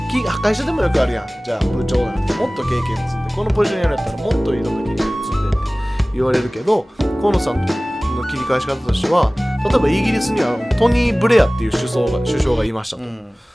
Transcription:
Already playing: A1 A3 C#4 D#4 F#4 B4 A5
0.15 C#6
0.26 closed hi-hat
0.48 F#5
0.60 A5, closed hi-hat
0.80 B1 G5
0.94 F#5, snare, closed hi-hat
1.28 closed hi-hat
1.48 closed hi-hat
1.60 E1 F#3 G3 D4 E4 A#4, kick, closed hi-hat
1.70 B4
1.94 G5, kick, closed hi-hat
2.15 G1 A5
2.27 B5, snare, closed hi-hat
2.62 E1 D6, open hi-hat
2.83 B5
2.96 G5, closed hi-hat
3.29 closed hi-hat
3.50 B1, kick
3.64 B4 E5, snare, closed hi-hat
3.84 E5 A5, kick
3.97 A#1 D5 G5, closed hi-hat
4.18 B4 E5, closed hi-hat
4.30 A1 A3 C#4 E4 G4 A#4, kick, closed hi-hat
4.64 A5, closed hi-hat
4.85 A#1 A#5
4.97 C#6, snare, closed hi-hat
5.32 G1 E6, closed hi-hat
5.52 D6, kick
5.65 A#5, closed hi-hat
5.99 kick, closed hi-hat
6.19 A1
6.33 snare, closed hi-hat
6.55 snare
6.67 closed hi-hat
6.99 D2 C#4 D4 E4 F#4 A4, kick, closed hi-hat
7.34 F#5, kick, closed hi-hat
7.55 F#2 G5
7.67 A5, snare, closed hi-hat
8.01 D2 C#6, closed hi-hat
8.23 F#6
8.35 D6, closed hi-hat
8.69 closed hi-hat
8.89 F#2, kick
9.03 snare, closed hi-hat
9.23 kick
9.36 C2 F#5, closed hi-hat
9.58 A5
9.69 B1 B3 C#4 D#4 F#4 A4, kick, closed hi-hat
10.04 G5, closed hi-hat
10.24 C#2 A5
10.37 F#5, snare, closed hi-hat
10.59 E5
10.71 B1 D#5, kick, closed hi-hat
10.92 kick
11.05 B2 C#5, closed hi-hat
11.27 C#6
11.38 B1, kick, closed hi-hat
11.72 B2 A4 D#5, snare, closed hi-hat
11.93 F#4 C#5
12.06 B1 F#4 B4, closed hi-hat
12.26 D#4 A4, closed hi-hat
12.40 E1, kick, crash

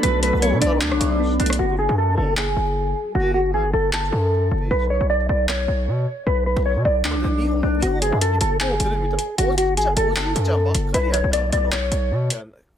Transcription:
Already playing: F#3 A3 B3 D4 A4 B5
0.03 B1 F#3 B4, closed hi-hat
0.23 A3 B4, closed hi-hat
0.33 B1
0.42 B3 C#5, closed hi-hat
0.53 B2
0.61 B1 D4 D5, closed hi-hat
0.81 D2 D4, clap, closed hi-hat
0.91 B1, cross-stick
1.00 B1 D4, closed hi-hat
1.20 B3
1.39 B1 A3 D4, closed hi-hat
1.46 cross-stick, closed hi-hat
1.53 closed hi-hat
1.59 F#1 F#4
1.79 G#4
1.89 F#2
1.98 A4
2.17 F#1 A4
2.37 clap
2.57 F#1
3.15 F#1 F#4
3.34 F#4
3.54 G#1 G#4
3.64 F#1
3.73 F#1 A4
3.93 A4, clap
4.12 F#2
4.51 F#1
4.71 B1 B4
4.90 C#5
5.01 B1
5.10 D5
5.29 B1 D5
5.49 C#5, clap
5.68 B1
5.88 B2
6.27 B1 B4
6.46 B4
6.56 B1
6.66 C#5
6.76 B2
6.85 B1 D5
7.04 D2 D4, clap
7.15 B1
7.24 B1
7.63 B1 D4
7.82 F#1 F#4, closed hi-hat
8.02 G#4, closed hi-hat
8.12 F#2
8.21 A4, closed hi-hat
8.41 F#1 A4, closed hi-hat
8.60 G#4, clap, closed hi-hat
8.80 F#1, closed hi-hat
9.19 closed hi-hat
9.38 F#1 F#4, closed hi-hat
9.58 F#4, closed hi-hat
9.77 G#1 G#4, closed hi-hat
9.88 F#1
9.97 F#1 A4, closed hi-hat
10.16 A4, clap, closed hi-hat
10.36 F#2, closed hi-hat
10.75 F#1, closed hi-hat
10.94 B1 B4, closed hi-hat
11.14 C#5, closed hi-hat
11.24 B1
11.33 D5, closed hi-hat
11.53 B1 D5, closed hi-hat
11.72 C#5, clap, closed hi-hat
11.92 B1, closed hi-hat
12.11 B2
12.30 closed hi-hat

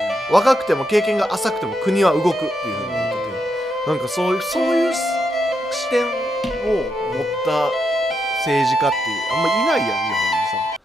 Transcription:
Already playing: E5
0.10 D5
0.50 C5
0.72 D5
0.91 E5
1.25 B4
1.32 A4
1.72 B4
2.11 C5
2.31 D#5
2.50 D5
2.90 E5
3.11 C5
3.32 B4
3.71 C5
4.11 D5
4.52 C4 E5
4.92 F5
5.33 E5
5.52 C5
5.73 D5
6.12 C5
6.50 B4
6.92 A4
7.12 B4
7.33 C5
7.73 E5
8.10 G5
8.49 A5
8.92 B5
9.30 E5 C6
9.70 G5
10.12 B5
10.32 A5

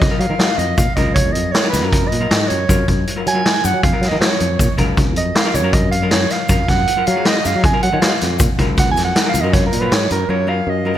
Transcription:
0.00 F2 D#5, kick, snare, closed hi-hat
0.10 F#3 F4 A#4
0.19 F#3 F5, closed hi-hat
0.29 D#3 F#3 F4 A#4
0.39 F#3, snare, closed hi-hat
0.58 F2 D#5, closed hi-hat, shaker
0.77 A#2 F5, kick, closed hi-hat, shaker
0.96 C#2 F#3 F4 A#4 D#5, kick, closed hi-hat, shaker
1.14 C#5, kick, closed hi-hat
1.32 F2 D#5, closed hi-hat
1.52 C#5, snare, closed hi-hat, shaker
1.63 F#3 F4 A#4
1.70 C#2 B4, snare, closed hi-hat, shaker
1.82 F#2 F#3 F4 A#4
1.89 A#4, kick, snare, closed hi-hat
2.08 A#2 D#5, closed hi-hat
2.20 F#3 F4 A#4
2.31 G#2, snare, closed hi-hat
2.48 F#2 C#5, closed hi-hat, shaker
2.69 F#2 F#3 F4 A#4, kick, closed hi-hat, shaker
2.88 F#2, kick, closed hi-hat
3.07 closed hi-hat, shaker
3.16 F#3 F4 A#4
3.27 F#3 G#5, closed hi-hat, shaker
3.34 F#3 F4 A#4
3.46 snare, closed hi-hat
3.64 F#2 F#5, closed hi-hat, shaker
3.74 F#3
3.83 F2 F5, kick, closed hi-hat
3.92 F#3 F4 A#4
4.01 F#3, snare, closed hi-hat
4.08 D#3 F#3 F4 D#5
4.12 A#4
4.20 F#3 C#5, snare, closed hi-hat
4.40 F2, closed hi-hat, shaker
4.59 A#2, kick, closed hi-hat, shaker
4.77 C#2 F#3 F4 A#4, kick, closed hi-hat
4.97 kick, closed hi-hat, shaker
5.15 F2 D#5, closed hi-hat, shaker
5.35 F5, snare, closed hi-hat
5.44 F#3 F4 A#4
5.54 C#2 C#5, closed hi-hat, shaker
5.63 F#2 F#3 F4 A#4
5.73 D#5, kick, closed hi-hat
5.91 F5, closed hi-hat
6.02 F#3 F4 A#4
6.11 C#5, snare, closed hi-hat
6.30 F5, snare, closed hi-hat, shaker
6.49 F#2 F#3 F4 A#4, kick, closed hi-hat, shaker
6.68 F#2 F#5, kick, snare, closed hi-hat
6.87 closed hi-hat, shaker
6.96 F#3 F4 A#4
7.06 F#3 F5, closed hi-hat, shaker
7.16 F#3 F4 G#4
7.25 D#5, snare, closed hi-hat
7.45 F#2 F5, snare, closed hi-hat, shaker
7.55 F#3
7.64 F2 G#5, kick, closed hi-hat
7.72 F#3 F4 A#4
7.83 F#3 F#5, closed hi-hat
7.91 D#3 F#3 F4 C#5
8.02 F#3 F5, snare, closed hi-hat
8.21 F2, snare, closed hi-hat, shaker
8.39 A#2, kick, closed hi-hat, shaker
8.58 C#2 F#3 F4 A#4, kick, closed hi-hat
8.77 F#5, kick, snare, closed hi-hat, shaker
8.92 G#5
8.97 F2, snare, closed hi-hat, shaker
9.05 F#5
9.16 snare, closed hi-hat
9.24 F#3 F4 A#4
9.29 F5
9.34 C#2, closed hi-hat, shaker
9.41 F#2 F#3 F4 A#4 D#5
9.53 C#5, kick, snare, closed hi-hat, shaker
9.67 A#4
9.72 A#2, closed hi-hat, shaker
9.80 F#3 F4 A#4 B4
9.91 G#2 C#5, snare, closed hi-hat
10.10 F#2 A#4, closed hi-hat, shaker
10.29 F#2 F#3 F4 A#4 C#5
10.47 F#3 F4 A#4 F5
10.67 F#2 D#5
10.85 F#3 F4 A#4
10.94 F#3 F4

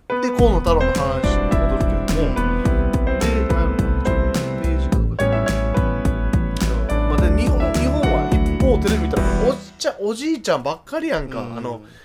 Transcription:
0.10 B3 B4
0.39 E1, kick, closed hi-hat
0.67 E1, closed hi-hat
0.81 C4 C5
0.95 E1, snare, closed hi-hat
1.23 E1 G3 D4 E4 F#4 D5, kick, closed hi-hat
1.51 E1 E4 E5, kick, closed hi-hat
1.81 E1, kick, closed hi-hat
2.09 E1, snare, closed hi-hat
2.36 E1 B3 B4, closed hi-hat
2.64 C2 G3 C4 E4, kick, closed hi-hat
2.93 C2, kick, closed hi-hat
3.07 C4 C5
3.21 C2 A3 A4, snare, closed hi-hat
3.49 C2 B3 B4, kick, closed hi-hat
3.79 C2, kick, closed hi-hat
4.05 C2 G3 C4 E4 C5, kick, closed hi-hat
4.35 C2, snare, closed hi-hat
4.64 C2, closed hi-hat
4.92 A1, kick, closed hi-hat
5.19 A1 G3 B3 C#4 C#5, closed hi-hat
5.32 E4 E5
5.46 A1 C#4 C#5, snare, closed hi-hat
5.74 A1 B3 B4, kick, closed hi-hat
6.05 A1, kick, closed hi-hat
6.33 A1, kick, closed hi-hat
6.61 A1, snare, closed hi-hat
6.89 A1 D4 D5, closed hi-hat
7.18 D2 F#3 A3 D4, kick, closed hi-hat
7.46 D2, kick, closed hi-hat
7.60 E4 E5
7.75 D2, snare, closed hi-hat
8.03 D2 F#3 A3 D4 F#4 F#5, kick, closed hi-hat
8.32 D2, kick, closed hi-hat
8.46 closed hi-hat
8.60 D2, kick, closed hi-hat
8.88 D2, snare, closed hi-hat
9.17 E1 E2 G3 E4 F#4 B4, kick, crash

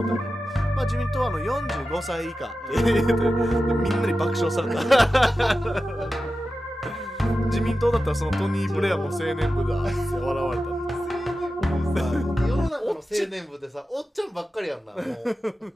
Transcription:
Already playing: G2 A3 A#3 F4 C5
0.15 C#5, cajon slap
0.20 D5, cajon slap
0.56 G1, cajon bass
0.93 cajon slap
1.31 cajon slap
1.67 D2, cajon slap
1.85 F5
2.04 cajon slap
2.24 C5
2.41 cajon slap
2.74 G1 A#3 F4 A4 A#4, cajon bass
3.15 cajon slap
3.51 D2, cajon bass
3.87 G2, cajon slap
4.27 cajon slap
4.62 A#3 F4 A4, cajon slap
4.98 G1, cajon bass, cajon slap
5.36 F4, cajon slap
5.73 G4, cajon slap
5.75 cajon slap
6.10 D2 A#4, cajon slap
6.45 B4, cajon slap
6.51 C5
6.83 cajon bass
7.20 G1 A3 A#3 F4, cajon bass
7.57 cajon slap
7.93 D2, cajon bass
8.30 G2, cajon slap
8.68 G4, cajon slap
9.04 F4, cajon slap
9.06 cajon slap
9.41 G1 F4, cajon bass
9.78 cajon slap
10.16 cajon slap
10.18 cajon slap
10.52 D2, cajon bass, cajon slap
10.89 cajon bass
11.10 cajon slap
11.26 cajon bass
11.61 D#2 G3 C#4 F4, cajon bass
11.99 cajon slap
12.37 A#1, cajon bass

